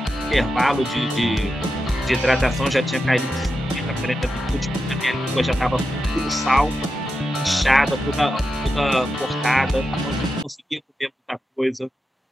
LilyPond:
<<
  \new Staff \with { instrumentName = "Overdriven electric guitar" } { \time 4/4 \key d \mixolydian \tempo 4 = 115 <d a d'>8 a8 d'8 fis'8 d'8 d8 a8 c8 | c8 g8 c'8 g'8 c'8 e8 g8 e8 | c8 g8 c'8 g'8 c'8 e8 g8 d8 | d8 a8 d'8 fis'8 d'8 d8 a8 d8 |
d8 a8 d'8 fis'8 d'8 d8 a8 d8 | }
  \new Staff \with { instrumentName = "Overdriven electric guitar" } { \clef bass \time 4/4 \key d \mixolydian <d a d'>8 <d a>8 <d a>8 <d a d'>8 <d a>8 <d a>8 <d a>8 <c e g>8 | <c e g>8 <c e>8 <c e>8 <c e>8 <c e g>8 <c e>8 <c e>8 <c e>8 | <c e g>8 <c e>8 <c e>8 <c e g>8 <c e>8 <c e>8 <c e>8 <d a d'>8 | <d a d'>8 <d a>8 <d a>8 <d a>8 <d a d'>8 <d a>8 <d a>8 <d a>8 |
<d a d'>8 <d a>8 <d a>8 <d a d'>8 <d a>8 <d a>8 <d a>8 <d a>8 | }
  \new Staff \with { instrumentName = "Picked electric bass" } { \clef bass \time 4/4 \key d \mixolydian d,4.~ d,16 d8 fis,16 fis,16 d,8 d,16 c,8~ | c,4. r16 c8 e,16 e,16 c,8 a,,8 r16 | c,4.~ c,16 c8 e,16 e,16 c,8 cis,16 d,8~ | d,4. r16 d8 fis,16 fis,16 d,8 c,8 r16 |
d,4.~ d,16 d8 fis,16 fis,16 d,8 c,8 r16 | }
  \new DrumStaff \with { instrumentName = "Drums" } \drummode { \time 4/4 <hh bd>16 hh16 <hh bd>8 <hh sn>16 hh16 hh8 hh8 <hh bd>8 <hh sn>8 <hh bd>16 hh16 | cymc8 <hh bd>16 hh16 <hh sn>8 hh8 hh16 hh16 <hh bd>8 <hh sn>8 hh8 | <hh bd>16 hh16 <hh bd>8 <hh sn>16 hh16 hh8 hh8 <hh bd>8 <hh sn>8 <hh bd>16 hh16 | cymc8 <hh bd>16 hh16 <hh sn>8 hh8 hh16 hh16 <hh bd>8 <hh sn>8 hh8 |
<hh bd>16 hh16 <hh bd>8 <hh sn>16 hh16 hh8 hh8 <hh bd>8 sn16 sn16 sn16 sn16 | }
>>